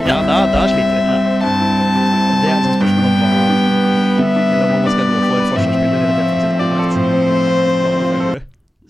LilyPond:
<<
  \new Staff \with { instrumentName = "Violin" } { \time 4/4 \key c \major \tempo 4 = 87 e''2 a''2 | g''2 e''4 d''4 | e''4. d''8 c''2 | }
  \new Staff \with { instrumentName = "Grand piano" } { \time 4/4 \key c \major c,16 e'16 c'16 g'16 e'16 c'16 g'16 c''16 g,16 e'16 c'16 g'16 e'16 c'16 g'16 c''16 | g,16 d'16 b16 g'16 d'16 b16 g'16 b'16 d16 d'16 b16 g'16 d'16 b16 g'16 b'16 | a,16 c'16 a16 f'16 c'16 a16 f'16 a'16 a,16 c'16 a16 f'16 c'16 a16 f'16 a'16 | }
  \new Staff \with { instrumentName = "Viola" } { \time 4/4 \key c \major c'1 | b1 | c'1 | }
  \new Staff \with { instrumentName = "Cello" } { \clef bass \time 4/4 \key c \major g1~ | g1 | f1 | }
>>